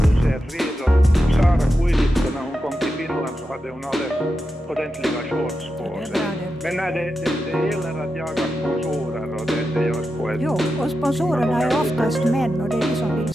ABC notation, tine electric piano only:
X:1
M:4/4
L:1/8
Q:"Swing 16ths" 1/4=108
K:Ebdor
V:1 name="Tine electric piano"
z3 [DFGB] z4 | z3 [E,DFGB] z3 [E,DFGB] | z3 [E,DFGB] z4 | z3 [E,DFGB] z3 [E,DFGB] |
z3 [E,DFGB] z4 | z3 [E,DFGB] z3 [E,DFGB] |]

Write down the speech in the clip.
du ser friidrott. Sara Kuivisto, när hon kom till Finland så hade hon alldeles ordentliga shorts på ja, det är bra det. Men när det, det, det gäller att jaga sponsorer och det, det görs på ett... Jo, och sponsorerna är oftast män och det är de som vill